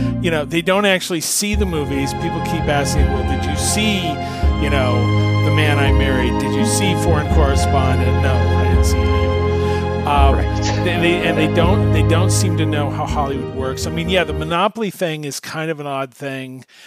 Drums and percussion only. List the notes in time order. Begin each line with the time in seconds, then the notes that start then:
1.53 taiko
2.62 taiko
2.98 taiko
4.43 taiko
5.88 taiko
6.60 taiko high
6.84 taiko mid
7.08 taiko low
7.31 taiko
8.74 taiko
10.18 taiko
11.63 taiko
13.10 taiko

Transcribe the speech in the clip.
you know, they don't actually see the movies. People keep asking, "Well, did you see, you know, The Man I Married? Did you see Foreign mm-hmm. Correspondent?" No, I didn't see any of them. Um, right. they, they, and they don't they don't seem to know how Hollywood works. I mean, yeah, the monopoly thing is kind of an odd thing.